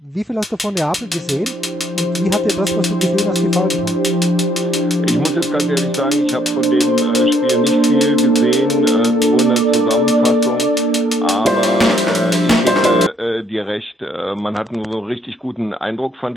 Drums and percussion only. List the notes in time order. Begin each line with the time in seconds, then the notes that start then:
0.43 closed hi-hat
0.60 closed hi-hat
0.77 closed hi-hat
0.94 closed hi-hat
1.12 closed hi-hat
1.29 closed hi-hat
1.46 closed hi-hat
1.63 closed hi-hat
1.81 closed hi-hat
1.98 closed hi-hat
2.15 closed hi-hat
2.32 closed hi-hat
2.50 closed hi-hat
2.67 closed hi-hat
2.84 closed hi-hat
3.01 closed hi-hat
3.18 closed hi-hat
3.36 closed hi-hat
3.53 closed hi-hat
3.70 closed hi-hat
3.87 closed hi-hat
4.05 closed hi-hat
4.22 closed hi-hat
4.39 closed hi-hat
4.56 closed hi-hat
4.74 closed hi-hat
4.91 closed hi-hat
5.08 closed hi-hat
5.25 closed hi-hat
5.42 closed hi-hat
5.60 closed hi-hat
5.77 closed hi-hat
5.94 closed hi-hat
6.11 closed hi-hat
6.29 closed hi-hat
6.46 closed hi-hat
6.63 closed hi-hat
6.81 closed hi-hat
6.98 closed hi-hat
7.15 closed hi-hat
7.32 closed hi-hat
7.49 closed hi-hat
7.67 closed hi-hat
7.84 closed hi-hat
8.01 closed hi-hat
8.18 closed hi-hat
8.36 closed hi-hat
8.53 closed hi-hat
8.70 closed hi-hat
8.87 closed hi-hat
9.04 closed hi-hat
9.22 closed hi-hat
9.39 closed hi-hat
9.56 closed hi-hat
9.73 closed hi-hat
9.91 closed hi-hat
10.08 closed hi-hat
10.25 closed hi-hat
10.42 closed hi-hat
10.60 closed hi-hat
10.77 closed hi-hat
10.94 closed hi-hat
11.11 closed hi-hat
11.29 closed hi-hat
11.46 closed hi-hat, ride
11.63 closed hi-hat, ride
11.80 snare, closed hi-hat, ride
11.90 snare
11.98 closed hi-hat, ride
12.07 snare
12.15 closed hi-hat, ride
12.32 closed hi-hat, ride
12.49 snare, closed hi-hat, ride
12.67 closed hi-hat, ride
12.76 snare
12.84 closed hi-hat, ride
13.01 closed hi-hat, ride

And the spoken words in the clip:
Wie viel hast du von Neapel gesehen und wie hat dir das, was du gesehen hast, gefallen, Tom? Ich muss jetzt ganz ehrlich sagen, ich habe von dem äh, Spiel nicht viel gesehen, äh, nur eine Zusammenfassung. Aber äh, ich gebe äh, dir recht, äh, man hat einen richtig guten Eindruck von